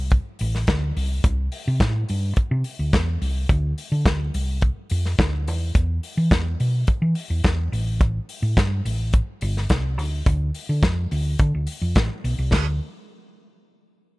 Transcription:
Already playing: fingered electric bass C2
0.11 kick, closed hi-hat
0.39 fingered electric bass A1, open hi-hat
0.55 snare
0.67 fingered electric bass D2, kick, snare, closed hi-hat
0.96 fingered electric bass C2, open hi-hat
1.24 fingered electric bass C2, kick, closed hi-hat
1.52 open hi-hat
1.68 fingered electric bass C3
1.80 fingered electric bass A2, kick, snare, closed hi-hat
2.09 fingered electric bass G2, open hi-hat
2.36 muted fingered electric bass stroke, kick, closed hi-hat
2.51 fingered electric bass C3
2.64 open hi-hat
2.79 fingered electric bass D2
2.93 fingered electric bass E2, kick, snare, closed hi-hat
3.21 fingered electric bass C2, open hi-hat
3.49 fingered electric bass D2, kick, closed hi-hat
3.78 open hi-hat
3.92 fingered electric bass D3
4.06 fingered electric bass D2, kick, snare, closed hi-hat
4.34 fingered electric bass C2, open hi-hat
4.61 kick, closed hi-hat
4.90 fingered electric bass F2, open hi-hat
5.05 snare
5.18 fingered electric bass D2, kick, snare, closed hi-hat
5.48 fingered electric bass E2, open hi-hat
5.75 fingered electric bass E2, kick, closed hi-hat
6.03 open hi-hat
6.17 fingered electric bass E3
6.31 fingered electric bass E2, kick, snare, closed hi-hat
6.60 fingered electric bass B2, open hi-hat
6.87 muted fingered electric bass stroke, kick, closed hi-hat
7.02 fingered electric bass E3
7.15 open hi-hat
7.30 fingered electric bass E2
7.44 fingered electric bass E2, kick, snare, closed hi-hat
7.72 fingered electric bass A1, open hi-hat
8.01 kick, closed hi-hat
8.29 open hi-hat
8.42 fingered electric bass A2
8.57 fingered electric bass G2, kick, snare, closed hi-hat
8.85 fingered electric bass A1, open hi-hat
9.13 kick, closed hi-hat
9.41 fingered electric bass G1, open hi-hat
9.57 snare
9.69 fingered electric bass C2, kick, snare, closed hi-hat
9.98 fingered electric bass D2, open hi-hat
10.26 fingered electric bass D2, kick, closed hi-hat
10.54 open hi-hat
10.69 fingered electric bass D3
10.83 fingered electric bass F2, kick, snare, closed hi-hat
11.11 fingered electric bass D2, open hi-hat
11.39 fingered electric bass D3, kick, closed hi-hat
11.54 fingered electric bass D2
11.67 open hi-hat
11.82 fingered electric bass F2
11.95 fingered electric bass A1, kick, snare, closed hi-hat
12.24 fingered electric bass B1, open hi-hat
12.38 fingered electric bass C2
12.52 fingered electric bass D2, kick, snare, crash

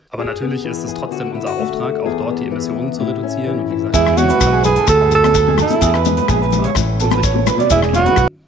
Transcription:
0.18 steel-string acoustic guitar G#4, muted steel-string acoustic guitar stroke
0.42 steel-string acoustic guitar B3
0.64 steel-string acoustic guitar E3
0.88 steel-string acoustic guitar G#4
1.11 steel-string acoustic guitar D3 F#4
1.35 steel-string acoustic guitar E4
1.46 steel-string acoustic guitar F#4
1.59 steel-string acoustic guitar A3
1.83 steel-string acoustic guitar F#4
2.05 steel-string acoustic guitar E2 G#4
2.30 steel-string acoustic guitar B3
2.51 steel-string acoustic guitar E3
2.99 steel-string acoustic guitar A2 E4
3.23 steel-string acoustic guitar C#4
3.46 steel-string acoustic guitar E3
3.70 steel-string acoustic guitar E4
3.93 steel-string acoustic guitar E2 E3 G#3 B3, fingered electric bass E2, alto saxophone E4, clean electric guitar G#4, kick, closed hi-hat, maracas
4.07 cross-stick
4.17 steel-string acoustic guitar G#3, alto saxophone F#4, clean electric guitar C#5, closed hi-hat, high conga, maracas
4.30 clean electric guitar B4, closed hi-hat, high conga
4.40 fingered electric bass B1, steel-string acoustic guitar B2, kick, cross-stick, closed hi-hat, maracas
4.53 clean electric guitar G#4
4.64 steel-string acoustic guitar C#3, alto saxophone G#4, clean electric guitar B4, closed hi-hat, low conga, maracas
4.76 clean electric guitar A4, closed hi-hat
4.87 fingered electric bass D2, steel-string acoustic guitar D3 F#4, alto saxophone A4, kick, cross-stick, closed hi-hat, maracas
5.01 clean electric guitar G#4
5.11 steel-string acoustic guitar D4, alto saxophone A4, muted clean electric guitar stroke, closed hi-hat, maracas
5.24 cross-stick, closed hi-hat, high conga
5.34 clean electric guitar A4, kick, closed hi-hat, maracas
5.48 clean electric guitar G#4, high conga
5.57 steel-string acoustic guitar A3, clean electric guitar A4, cross-stick, closed hi-hat, low conga, maracas
5.62 alto saxophone E4
5.70 closed hi-hat, high conga
5.81 steel-string acoustic guitar E2 B3, fingered electric bass E2, clean electric guitar G#4, kick, closed hi-hat, maracas
5.94 clean electric guitar B4, cross-stick
6.05 steel-string acoustic guitar G#3, closed hi-hat, high conga, maracas
6.17 clean electric guitar B4, closed hi-hat, high conga
6.28 fingered electric bass A#1, steel-string acoustic guitar F#2, clean electric guitar G#4, kick, cross-stick, closed hi-hat, maracas
6.42 clean electric guitar B4
6.52 steel-string acoustic guitar G#2, closed hi-hat, low conga, maracas
6.64 clean electric guitar C#5, closed hi-hat
6.75 fingered electric bass A1, steel-string acoustic guitar A2 C#4, muted clean electric guitar stroke, kick, cross-stick, closed hi-hat, maracas
7.00 steel-string acoustic guitar B3, clean electric guitar A4, closed hi-hat, maracas
7.11 clean electric guitar B4, cross-stick, closed hi-hat, high conga
7.23 clean electric guitar C#5, kick, closed hi-hat, maracas
7.36 high conga
7.46 clean electric guitar B4, muted steel-string acoustic guitar stroke, cross-stick, closed hi-hat, low conga, maracas
7.58 clean electric guitar D5, closed hi-hat, high conga
7.70 fingered electric bass E1, steel-string acoustic guitar E3 G#3 B3, alto saxophone E4, clean electric guitar G#4, muted steel-string acoustic guitar stroke, kick, closed hi-hat, maracas
7.82 cross-stick
7.93 steel-string acoustic guitar G#3, alto saxophone F#4, clean electric guitar C#5, closed hi-hat, high conga, maracas
8.06 clean electric guitar B4, closed hi-hat, high conga
8.16 fingered electric bass B1, kick, cross-stick, closed hi-hat, maracas

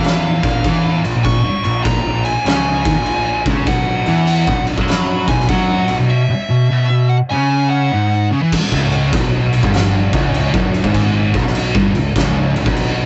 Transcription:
Already playing: picked electric bass E2, distorted electric guitar E3
0.04 lead electric guitar F5, snare, crash
0.43 picked electric bass A#1, distorted electric guitar A#2, kick, crash
0.64 picked electric bass E2, distorted electric guitar E3, kick, crash
1.04 picked electric bass A#1, distorted electric guitar A#2, crash
1.15 picked electric bass A#1, distorted electric guitar A#2
1.25 lead electric guitar C#6, kick, crash
1.45 muted picked electric bass stroke, muted distorted electric guitar stroke
1.64 picked electric bass A#1, distorted electric guitar A#2, lead electric guitar C#6, crash
1.83 picked electric bass A#1, distorted electric guitar A#2, lead electric guitar A#5, kick, crash
2.06 picked electric bass A#1, distorted electric guitar A#2
2.25 lead electric guitar G#5, crash
2.45 picked electric bass C#2, distorted electric guitar C#3, lead electric guitar G#5, snare, crash
2.85 picked electric bass D#2, distorted electric guitar D#3, kick, crash
2.96 picked electric bass A#1, distorted electric guitar A#2
3.06 crash
3.45 picked electric bass C#2, distorted electric guitar C#3, kick, crash
3.66 picked electric bass B1, distorted electric guitar B2, lead electric guitar F#5, kick, crash
4.06 picked electric bass E2, distorted electric guitar E3, crash
4.27 crash
4.47 picked electric bass B1, distorted electric guitar B2, kick
4.67 crash
4.78 picked electric bass F#2, distorted electric guitar F#3, kick
4.88 lead electric guitar B5, snare, crash
5.28 picked electric bass B1, distorted electric guitar B2, lead electric guitar G#5, kick, crash
5.40 snare
5.48 picked electric bass F#2, distorted electric guitar F#3, lead electric guitar F#5, kick, crash
5.88 picked electric bass B1, distorted electric guitar B2, crash
5.99 picked electric bass B1, distorted electric guitar B2
6.10 lead electric guitar E5
6.29 muted distorted electric guitar stroke
6.49 distorted electric guitar B2
6.71 distorted electric guitar B2
6.90 distorted electric guitar B2
7.09 lead electric guitar F#5
7.30 distorted electric guitar C#3, lead electric guitar G#5
7.70 lead electric guitar F#5
7.92 distorted electric guitar G#2
8.32 distorted electric guitar C#3
8.43 distorted electric guitar E3
8.52 kick, crash
8.72 picked electric bass C#1, distorted electric guitar C#2, kick
8.92 crash
9.13 picked electric bass B1, distorted electric guitar B2, kick, crash
9.53 crash
9.63 picked electric bass G1, distorted electric guitar G2, kick
9.74 snare, crash
10.13 picked electric bass C#1, distorted electric guitar C#2, kick, crash
10.34 crash
10.54 picked electric bass F#1, distorted electric guitar F#2, kick
10.74 crash
10.84 picked electric bass G#1, distorted electric guitar G#2, kick
10.94 kick, crash
11.34 picked electric bass B1, distorted electric guitar B2, kick, crash
11.47 snare
11.55 crash
11.75 picked electric bass G1, distorted electric guitar G2, kick
11.95 picked electric bass C#1, distorted electric guitar C#2, crash
12.16 picked electric bass C#1, distorted electric guitar C#2, kick, snare, crash
12.56 picked electric bass C#1, distorted electric guitar C#2, crash
12.66 picked electric bass B1, distorted electric guitar B2, kick
12.77 crash

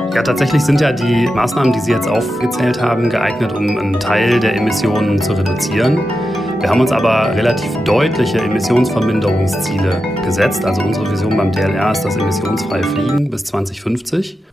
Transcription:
Already playing: bassoon B2
0.00 marimba F#3, grand piano C#5
0.12 marimba A3 E4, xylophone F#6
0.24 marimba C#4 F#4, grand piano C#6
0.38 marimba A3, xylophone F#5
0.50 marimba C#4, grand piano A5, xylophone E6
0.63 marimba C#3
0.75 marimba E4 C#5, grand piano F#5, xylophone F#6
0.89 marimba F#3
1.01 marimba C#3 F#4, grand piano E5, xylophone A5
1.13 marimba F#3, grand piano A5
1.26 marimba A3 C#5, xylophone C#6
1.39 marimba C#4, grand piano F#5
1.52 marimba C#4, xylophone E6
1.64 marimba E3 E5, xylophone A5, grand piano A5
1.78 marimba F#3
1.90 marimba C#4 A4, grand piano E5, xylophone E6
2.03 bassoon B2, marimba A3, clarinet A4, grand piano B4
2.15 marimba B3 F#4, xylophone F#6
2.29 marimba D#4 A4, clarinet A4, grand piano B5
2.41 marimba B3, xylophone F#5
2.53 marimba D#4, clarinet A4, grand piano A5, xylophone D#6
2.67 marimba D#3
2.79 marimba F#4 D#5, grand piano F#5, xylophone F#6
2.84 clarinet A4
2.92 marimba A3
3.04 marimba D#3 A4, grand piano D#5, xylophone A5
3.12 clarinet A4
3.17 marimba A3, grand piano A5
3.30 marimba B3 D#5, xylophone B5
3.39 marimba D#4, clarinet A4
3.44 grand piano F#5
3.55 marimba D#4, xylophone D#6
3.66 marimba F#3 F#5, clarinet A4, xylophone A5, grand piano A5
3.81 marimba A3
3.94 marimba D#4 B4, grand piano D#5, xylophone D#6
4.06 bassoon E2, marimba F#3 G4, clarinet G4, grand piano A4, xylophone B5
4.19 marimba G3
4.32 marimba A3 E4, grand piano F#5, xylophone D6
4.44 marimba G3 F#4
4.57 marimba B3, grand piano E5, xylophone F#5
4.70 marimba D3 D4, xylophone B5
4.82 marimba B3, grand piano D5
4.95 marimba F#3 A4, xylophone D6
5.08 marimba D3, grand piano B4
5.20 marimba F#3 F#4, grand piano E5, xylophone G5
5.33 marimba G3
5.46 marimba D3 A4, grand piano D5, xylophone A5
5.59 marimba A3 D4
5.71 marimba E3, grand piano E5, xylophone B5
5.84 marimba F#3 B4, xylophone G5
5.97 marimba A3, grand piano B4
6.09 marimba F#3 G4, grand piano A4, xylophone B5
6.23 marimba G3
6.35 marimba A3 E4, grand piano F#5, xylophone D6
6.48 marimba G3 F#4
6.60 marimba B3, grand piano E5, xylophone F#5
6.73 marimba D3 D4, xylophone B5
6.86 marimba B3, grand piano D5
6.99 marimba F#3 A4, xylophone D6
7.11 marimba D3, grand piano B4
7.24 marimba F#3 F#4, grand piano E5, xylophone G5
7.37 marimba G3
7.49 marimba D3 A4, grand piano D5, xylophone A5
7.62 marimba A3 D4
7.75 marimba E3, grand piano E5, xylophone B5
7.88 marimba F#3 B4, xylophone G5
8.01 marimba A3, grand piano B4
8.13 marimba F#3 G4, grand piano A4, xylophone B5
8.26 marimba G3
8.39 marimba A3 E4, grand piano F#5, xylophone D6
8.51 marimba G3 F#4
8.64 marimba B3, grand piano E5, xylophone F#5
8.76 marimba D3 D4, xylophone B5
8.89 marimba B3, grand piano D5
9.02 marimba F#3 A4, xylophone D6
9.14 marimba D3, grand piano B4
9.27 marimba F#3 F#4, grand piano E5, xylophone G5
9.40 marimba G3
9.53 marimba D3 A4, grand piano D5, xylophone A5
9.66 marimba A3 D4
9.78 marimba E3, grand piano E5, xylophone B5
9.91 marimba F#3 B4, xylophone G5
10.04 marimba A3, grand piano B4
10.16 marimba F#3 G4, grand piano A4, xylophone B5
10.29 marimba G3
10.42 marimba A3 E4, grand piano F#5, xylophone D6
10.55 marimba G3 F#4
10.67 marimba B3, grand piano E5, xylophone F#5
10.80 marimba D3 D4, xylophone B5
10.93 marimba B3, grand piano D5
11.05 marimba F#3 A4, xylophone D6
11.18 marimba D3, grand piano B4
11.31 marimba F#3 F#4, grand piano E5, xylophone G5
11.43 marimba G3
11.56 marimba D3 A4, grand piano D5, xylophone A5
11.69 marimba A3 D4
11.81 marimba E3, grand piano E5, xylophone B5
11.94 marimba F#3 B4, xylophone G5
12.07 marimba A3, grand piano B4
12.20 bassoon E2, marimba G3 A4, clarinet G4, grand piano A4, xylophone D6
12.32 marimba A3
12.45 marimba B3 E4, grand piano G5, xylophone E6
12.58 marimba A3 G4
12.70 marimba D4, grand piano E5, xylophone G5
12.83 marimba D3 D4, xylophone D6
12.96 marimba D4, grand piano D5
13.09 marimba G3 B4, xylophone E6

